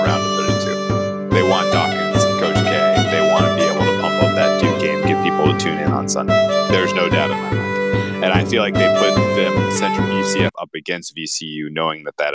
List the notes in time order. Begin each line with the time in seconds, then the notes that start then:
Already playing: G2 D3
0.06 D5, frame drum
0.27 frame drum
0.48 frame drum
0.90 D5, frame drum
1.30 G2 D3 C5, frame drum
1.51 D5
1.72 F#5, frame drum
1.92 E5
2.12 D5, frame drum
2.43 E5 F#5
2.53 F#5, frame drum
2.64 E5
2.77 frame drum
2.94 F#5, frame drum
3.06 E5
3.15 D5
3.21 E5
3.36 D5, frame drum
3.58 D5
3.78 B4, frame drum
4.00 E5, frame drum
4.21 E5, frame drum
4.41 D5
4.62 C5, frame drum
4.70 B4
4.74 C5
5.03 G4, frame drum
5.46 frame drum
5.87 frame drum
6.27 G2 D3 E5, frame drum
6.48 D5
6.69 C5, frame drum
6.90 C5
7.11 B4, frame drum
7.31 A4
7.51 B4, frame drum
7.73 frame drum
7.93 frame drum
8.13 D5
8.34 frame drum
8.74 E5, frame drum
8.95 D5, frame drum
9.15 C5, frame drum
9.35 C5
9.55 B4, frame drum
9.75 A4
9.97 B4, frame drum
10.39 frame drum